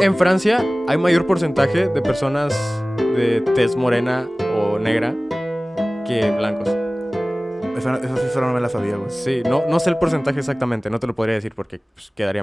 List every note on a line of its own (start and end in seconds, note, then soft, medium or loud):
0.00 0.10 A2 medium
0.00 0.55 G4 medium
0.12 0.58 C4 medium
0.12 0.58 E4 medium
0.58 1.07 C4 medium
0.58 1.08 E4 medium
0.58 1.53 A4 loud
1.08 1.53 C4 medium
1.08 1.53 E4 medium
1.56 2.03 G#2 medium
1.56 2.02 B4 loud
2.04 2.48 D4 medium
2.04 2.48 E4 medium
2.04 2.50 D5 loud
2.50 2.97 A2 medium
2.50 2.96 C5 loud
2.98 3.42 C4 medium
2.98 3.42 G4 medium
2.98 3.44 A4 loud
3.46 3.91 F3 medium
3.46 4.36 G4 loud
3.93 4.36 A3 medium
3.93 4.36 F4 medium
4.39 4.84 F3 medium
4.39 5.27 A4 loud
4.85 5.27 C4 medium
4.85 5.27 D#4 medium
5.31 5.74 E3 medium
5.31 5.73 B4 loud
5.77 6.21 G#3 medium
5.77 6.21 E4 medium
5.77 6.19 E5 medium
6.22 6.65 G#3 medium
6.22 6.65 E4 medium
6.22 6.64 D5 loud
6.66 7.08 G#3 medium
6.66 7.08 E4 medium
6.66 7.10 B4 loud
7.13 7.60 F3 medium
7.13 8.11 A4 loud
7.62 8.11 A3 soft
7.62 8.12 C4 medium
8.15 8.75 D3 medium
8.15 9.40 B4 loud
8.77 9.39 F3 soft
8.77 9.39 B3 medium
9.44 10.04 E3 medium
9.44 10.64 E5 medium
10.06 10.60 A3 soft
10.06 10.60 C4 medium